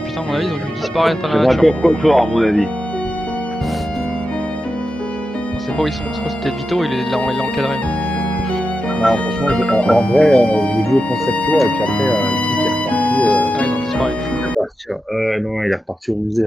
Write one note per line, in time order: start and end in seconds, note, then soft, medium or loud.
0.00 1.42 D#2 soft
0.00 0.50 A#2 soft
0.00 1.08 F#3 soft
0.00 0.17 D#4 soft
0.00 1.06 D#5 medium
0.25 0.67 G#2 soft
0.25 0.68 G#4 soft
0.66 1.31 A#2 soft
0.66 1.09 F#4 soft
1.07 1.46 F#3 soft
1.07 1.45 F4 soft
1.07 1.47 C#5 medium
1.45 3.58 D#2 soft
1.45 2.52 F#3 soft
1.45 2.54 D#5 medium
1.83 2.42 A#3 soft
2.20 2.77 D#4 soft
2.55 3.62 F#3 soft
2.55 3.13 A#3 soft
2.55 3.61 F#5 medium
2.92 3.48 F#4 soft
3.27 3.61 A#3 soft
3.60 5.66 D#2 soft
3.60 4.64 G#3 soft
3.60 4.28 F5 medium
3.96 4.51 B3 soft
4.28 4.86 D#4 soft
4.28 4.65 D#5 medium
4.64 5.68 G#3 soft
4.64 5.20 B3 soft
4.64 5.35 B4 medium
5.00 5.56 G#4 soft
5.34 5.70 B3 soft
5.34 5.71 D#5 medium
5.69 7.78 D2 soft
5.69 6.77 G#3 medium
5.69 6.80 F5 medium
6.05 6.64 A#3 soft
6.43 7.00 F4 soft
6.78 7.84 G#3 soft
6.78 7.34 A#3 soft
6.78 7.84 A#5 medium
7.13 7.68 G#4 soft
7.48 7.82 A#3 soft
7.82 9.81 D#2 medium
7.82 8.83 F#3 medium
7.82 8.50 G#5 medium
8.16 8.70 A#3 soft
8.49 9.03 F#4 soft
8.49 8.83 F#5 medium
8.83 9.84 F#3 medium
8.83 9.38 A#3 medium
8.83 9.51 D#5 medium
9.18 9.72 A#4 soft
9.49 9.86 A#3 medium
9.49 9.84 F5 medium
9.83 11.84 G2 medium
9.83 13.90 D#3 medium
9.83 10.86 G5 medium
10.19 10.72 C#4 soft
10.53 11.07 D#4 soft
10.85 11.40 C#4 medium
10.85 11.87 A#5 loud
11.20 11.74 A#4 medium
11.53 11.87 C#4 medium
11.86 13.91 G#2 medium
11.86 12.89 B5 loud
12.22 12.77 B3 medium
12.57 13.12 D#4 medium
12.89 13.46 B3 medium
12.89 13.61 G#5 loud
13.26 13.81 G#4 medium
13.59 13.95 B3 medium
13.59 13.94 C#5 medium
13.93 14.55 B1 medium
13.93 14.55 D#3 medium
13.93 14.55 D#5 medium
14.32 14.55 B3 soft